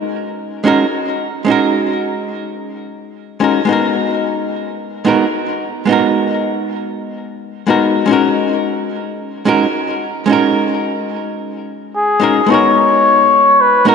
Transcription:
Already playing: G#3 C#4 D#4 F#4 A#4
0.64 G#3 C#4 D#4 F#4 A#4
1.45 G#3 C#4 D#4
1.50 F#4 A#4
3.40 G#3 C#4 D#4 F#4 A#4
3.65 G#3 B3 D#4
3.71 F#4 A#4
5.05 G#3 B3 D#4 F#4 A#4
5.85 G#3 B3 D#4
5.91 F#4 A#4
7.67 G#3 B3 D#4 F#4 A#4
8.06 G#3 C#4 D#4
8.11 F#4 A#4
9.45 G#3 C#4 D#4 F#4 A#4
10.26 G#3 C#4 D#4
10.31 F#4 A#4
11.96 G#4
12.20 G#3 C#4 D#4 F#4 A#4
12.46 G#3 B3 D#4
12.51 F#4 A#4 C#5
13.61 B4
13.85 G#3 B3 D#4 F#4 A#4

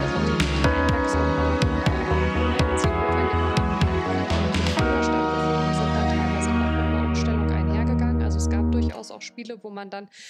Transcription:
Already playing: D#3 F3 G#3 C#4 D#4 F4 C#5
0.16 D#2
0.40 C#2, snare
0.64 D#2 F#3 B3 C#4 D#4 F#4 B4, kick
0.89 kick
1.13 D#2
1.37 D#2
1.62 D#2, kick
1.86 D#2, kick
2.11 D#2
2.35 D#2
2.59 D#2 C#4 D#4 B4, kick
2.84 E2 E3 G#3 E4 F#4 G#4, kick
3.08 E2
3.33 E2
3.57 E2, kick
3.81 E2, kick
4.06 F#2
4.30 E2, snare
4.54 E2, snare
4.67 snare
4.77 D#2 F#3 A#3 D#4 F#4, kick
4.81 A#4

